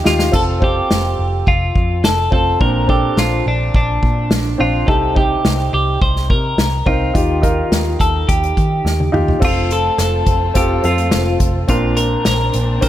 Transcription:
Already playing: grand piano D#3 D#4 F4 G4
0.04 picked electric bass D#2, grand piano D#4 F4 G4, clean electric guitar F4, snare
0.19 snare
0.32 picked electric bass F1, grand piano C4 F4 A4, clean electric guitar A4, kick, splash
0.60 grand piano C4 F4 C5, clean electric guitar G4, kick
0.91 picked electric bass F1, snare
1.19 picked electric bass F1
1.47 picked electric bass F1, clean electric guitar F4, kick
1.75 picked electric bass F2, kick
2.04 picked electric bass F1, clean electric guitar A4, snare
2.31 picked electric bass F1, grand piano C4 F4 C5, clean electric guitar A4, kick
2.60 picked electric bass A#1, grand piano A#2 C4 D4 A#4, clean electric guitar A#4, kick
2.88 grand piano C4 D4 A4, clean electric guitar G4, kick
3.17 picked electric bass A#1, clean electric guitar F4, snare
3.46 picked electric bass A#1, clean electric guitar D4
3.74 picked electric bass A#1, clean electric guitar D4, kick
4.03 picked electric bass A#2, kick
4.31 picked electric bass A#1, snare
4.58 picked electric bass A#1, grand piano C4 D4 C5, clean electric guitar F4
4.86 picked electric bass C2, grand piano C3 C4 D#4 G4, clean electric guitar A4, kick
5.15 grand piano C4 D#4 G4, clean electric guitar G4, kick
5.45 picked electric bass C2, snare
5.73 picked electric bass C2, clean electric guitar G4
6.02 picked electric bass C2, clean electric guitar C5, kick
6.16 snare
6.30 picked electric bass C3, clean electric guitar A#4, kick
6.58 picked electric bass C2, snare
6.86 picked electric bass C2, grand piano C4 D#4 A#4, clean electric guitar F4, kick
7.14 picked electric bass D#2, grand piano D#3 D#4 F4 G4, kick, closed hi-hat
7.42 grand piano D#4 F4 A#4, kick, closed hi-hat
7.72 picked electric bass D#2, snare, closed hi-hat
8.00 picked electric bass D#2, clean electric guitar A4, kick, closed hi-hat
8.29 picked electric bass D#2, clean electric guitar G4, kick, closed hi-hat
8.43 closed hi-hat
8.57 picked electric bass D#3, kick, closed hi-hat
8.85 picked electric bass D#2, snare
9.00 high tom
9.12 picked electric bass D#2, grand piano D#4 F4 G4, mid tom
9.28 floor tom
9.40 picked electric bass F1, string section A3 C4 F4, grand piano C4 F4 A4, kick, crash
9.45 clean electric guitar F4
9.71 clean electric guitar A4, closed hi-hat
9.98 picked electric bass F1, clean electric guitar A4, snare, closed hi-hat
10.26 picked electric bass F1, kick, closed hi-hat
10.54 picked electric bass F1, grand piano C4 F4 A4, clean electric guitar G4, kick, closed hi-hat
10.83 picked electric bass F2, grand piano C4 F4 A4, clean electric guitar F4, closed hi-hat
10.98 closed hi-hat
11.11 picked electric bass F1, snare, closed hi-hat
11.40 picked electric bass F1, kick, closed hi-hat
11.68 picked electric bass A#1, grand piano A#2 C4 D4 A#4, string section A#3 C4 D4, clean electric guitar F4, kick, closed hi-hat
11.97 clean electric guitar A#4, closed hi-hat
12.25 picked electric bass A#1, clean electric guitar A#4, snare, closed hi-hat
12.53 picked electric bass A#1, closed hi-hat
12.81 picked electric bass A#1, grand piano C4 D4 A#4, clean electric guitar C5, kick, closed hi-hat

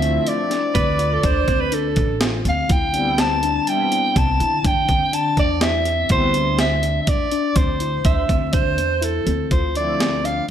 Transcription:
Already playing: upright bass D2, soprano saxophone E5
0.02 analog synth pad F3 A3 C4 E4, tine electric piano D4, closed hi-hat
0.27 soprano saxophone D5, closed hi-hat
0.50 tine electric piano D4, snare, closed hi-hat
0.75 upright bass D2, tine electric piano C4, alto saxophone B4, kick, closed hi-hat
0.99 tine electric piano F4, closed hi-hat
1.13 alto saxophone A4
1.23 upright bass D2, tine electric piano D4, alto saxophone C5, kick, closed hi-hat
1.48 upright bass D2, tine electric piano C4, kick, closed hi-hat
1.61 alto saxophone B4
1.72 tine electric piano D4, alto saxophone A4, closed hi-hat
1.96 upright bass A1, kick, closed hi-hat
2.20 tine electric piano F4, snare, closed hi-hat
2.45 upright bass D2, tine electric piano C4, soprano saxophone F5, closed hi-hat
2.69 upright bass D2, tine electric piano E4, soprano saxophone G5, kick, closed hi-hat
2.93 analog synth pad G3 B3 C4 E4, tine electric piano D4, closed hi-hat
3.18 tine electric piano C4, soprano saxophone A5, snare, closed hi-hat
3.43 tine electric piano D4, closed hi-hat
3.66 analog synth pad G3 B3 C4 E4, soprano saxophone G5, closed hi-hat
3.92 tine electric piano D4, closed hi-hat
4.16 upright bass C2, tine electric piano C4, soprano saxophone A5, kick, closed hi-hat
4.40 upright bass D3, tine electric piano E4, closed hi-hat
4.64 upright bass D3, tine electric piano D4, soprano saxophone G5, kick, closed hi-hat
4.89 upright bass D3, tine electric piano C4, kick, closed hi-hat
5.13 tine electric piano D4, soprano saxophone A5, closed hi-hat
5.37 upright bass E2, soprano saxophone D5, kick, closed hi-hat
5.61 tine electric piano E4, soprano saxophone E5, snare, closed hi-hat
5.85 tine electric piano C4, closed hi-hat
6.09 upright bass D2, analog synth pad G3 B3 C4 E4, tine electric piano E4, soprano saxophone C5, kick, closed hi-hat
6.34 tine electric piano D4, closed hi-hat
6.58 tine electric piano C4, soprano saxophone E5, snare, closed hi-hat
6.82 tine electric piano D4, closed hi-hat
7.02 soprano saxophone E5
7.07 soprano saxophone D5, kick, closed hi-hat
7.32 tine electric piano D4, closed hi-hat
7.56 upright bass D2, tine electric piano C4, soprano saxophone C5, kick, closed hi-hat
7.80 tine electric piano E4, closed hi-hat
8.05 upright bass D2, tine electric piano D4, alto saxophone E5, kick, closed hi-hat
8.29 upright bass D2, tine electric piano C4, kick, closed hi-hat
8.53 tine electric piano D4, alto saxophone C5, kick, closed hi-hat
8.78 upright bass E2, closed hi-hat
9.02 tine electric piano E4, alto saxophone A4, closed hi-hat
9.26 upright bass D2, tine electric piano C4, closed hi-hat
9.51 upright bass D2, tine electric piano F4, soprano saxophone C5, kick, closed hi-hat
9.75 analog synth pad F3 A3 C4 E4, tine electric piano D4, soprano saxophone D5, closed hi-hat
10.00 tine electric piano C4, snare, closed hi-hat
10.24 tine electric piano D4, soprano saxophone F5, closed hi-hat

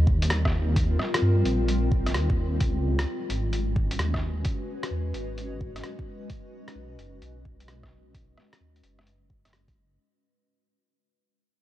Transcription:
Already playing: detuned saw bass D#2, ambient pad G3 C4 F4 A#4 D#5
0.07 kick
0.22 closed hi-hat
0.30 cross-stick, closed hi-hat
0.45 kick, cross-stick
0.76 kick, closed hi-hat
0.99 cross-stick
1.14 cross-stick, closed hi-hat
1.22 detuned saw bass G2
1.45 detuned saw bass A#1, closed hi-hat
1.68 closed hi-hat
1.92 kick
2.06 cross-stick, closed hi-hat
2.14 detuned saw bass D#2, cross-stick, closed hi-hat
2.30 kick
2.60 detuned saw bass C#2, ambient pad G#3, kick, closed hi-hat
2.82 ambient pad C#4
2.99 cross-stick, closed hi-hat
3.22 ambient pad F#4
3.30 detuned saw bass G#1, closed hi-hat
3.42 ambient pad B4
3.53 closed hi-hat
3.76 kick
3.91 closed hi-hat
3.99 detuned saw bass D#2, cross-stick, closed hi-hat
4.07 ambient pad D#5
4.14 kick, cross-stick
4.45 kick, closed hi-hat
4.83 cross-stick, closed hi-hat
4.91 detuned saw bass E2
5.14 detuned saw bass G#1, closed hi-hat
5.38 closed hi-hat
5.61 kick
5.76 cross-stick, closed hi-hat
5.84 cross-stick, closed hi-hat
5.99 kick
6.30 kick, closed hi-hat
6.68 cross-stick, closed hi-hat
6.75 detuned saw bass B1
6.99 detuned saw bass F#1, closed hi-hat
7.22 detuned saw bass B1, closed hi-hat
7.45 kick
7.60 closed hi-hat
7.68 cross-stick, closed hi-hat
7.83 kick, cross-stick
8.15 kick, closed hi-hat
8.37 cross-stick
8.53 cross-stick, closed hi-hat
8.61 detuned saw bass D#2
8.76 closed hi-hat
8.83 detuned saw bass F#1, closed hi-hat
8.99 cross-stick
9.07 closed hi-hat
9.30 detuned saw bass F#1, kick
9.45 cross-stick, closed hi-hat
9.53 cross-stick, closed hi-hat
9.68 kick, closed hi-hat

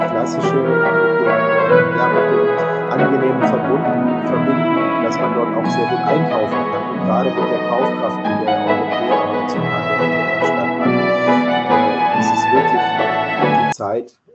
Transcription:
Already playing: harp E3 G#3 E4 B4, viola section E4
0.00 harp F#4, violin section B4 E5 G#5
0.22 harp E4
0.42 double bass section E1, cello section E2, harp E3, viola section G4
0.64 viola section A#4, harp C#5
0.84 harp G3, violin section C#5 E5 G5
1.07 harp E4
1.27 harp F#4, viola section C#5, violin section C#5 E5 G5
1.49 harp E4
1.60 viola section C5
1.70 double bass section E1, cello section E2, harp E3, viola section B4
1.92 harp B4, viola section B4
2.12 harp G#3, viola section G#4, violin section B4 E5 G#5
2.34 harp E4
2.55 harp F#4, violin section B4 E5 G#5
2.78 harp E4
2.98 cello section C#2, double bass section C#2, harp C#3, viola section F#4, violin section C#5 E5 G#5
3.20 harp E4 C#5, viola section E4
3.42 double bass section A1, harp A2, cello section A2, viola section D#4, violin section E5 F#5 A5
3.63 viola section C#4, harp E4 C#5
3.85 double bass section B1, harp B2, cello section B2, viola section B3, violin section D#5 F#5 A5
4.07 viola section D#4, harp D#4 A4
4.29 double bass section E1, cello section E2, harp E3, viola section E4
4.52 harp G#4
4.75 harp G#3, cello section C#4, violin section B4 E5 G#5
4.97 cello section B3, harp E4
5.20 cello section A3, harp F#4, violin section B4 E5 G#5
5.43 cello section G#3, harp E4
5.65 double bass section E1, cello section E2, harp E3, violin section G#5, triangle
5.87 harp G#4, violin section F#5
6.08 viola section G#3 B3, harp B3, violin section G#4 B4 E5
6.30 harp E4, violin section D#5
6.52 viola section G#3 B3, harp F#4, violin section G#4 B4 C#5
6.73 harp E4, violin section B4
6.96 double bass section F#1, cello section F#2, harp F#2, violin section D#5
7.17 harp D#4
7.38 viola section F#3 B3, harp F#3, violin section A4 B4
7.61 harp B3
7.81 viola section F#3 B3, harp C#4, violin section A4 B4
8.05 harp B3
8.24 double bass section G#1, cello section G#2, harp G#2, violin section G#5
8.47 harp E4, violin section F#5
8.68 viola section E3 B3, harp G#3, violin section G#4 B4 E5
8.90 harp B3, violin section D#5
9.12 viola section E3 B3, harp C#4, violin section G#4 B4 C#5
9.33 harp B3, violin section B4
9.56 double bass section E1, harp E2, cello section E2, violin section E5
9.77 harp E4
9.98 harp B2, viola section E3 B3, violin section G#4 B4
10.20 harp B3
10.41 viola section E3 B3, harp C#4, violin section G#4 B4
10.63 harp B3
10.83 double bass section B1, harp B2, cello section B2, violin section D5
11.05 harp E4
11.27 viola section E3 B3, harp G#3, violin section G#4 B4
11.48 harp B3, violin section F#5
11.69 viola section E3 B3, harp C#4, violin section G#4 B4 G#5
11.92 harp B3
12.12 double bass section A1, harp A2, cello section A2, violin section A5
12.34 harp E4
12.55 viola section E3 E4, harp E3, violin section A4 C#5
12.76 harp C#4, violin section F#5
12.97 viola section E3 E4, harp D4, violin section A4 C#5 E5
13.21 harp C#4
13.41 cello section D2, double bass section D2, harp D3, viola section F#3 D4, violin section F#4 B4 G#5
13.63 harp F#4 B4

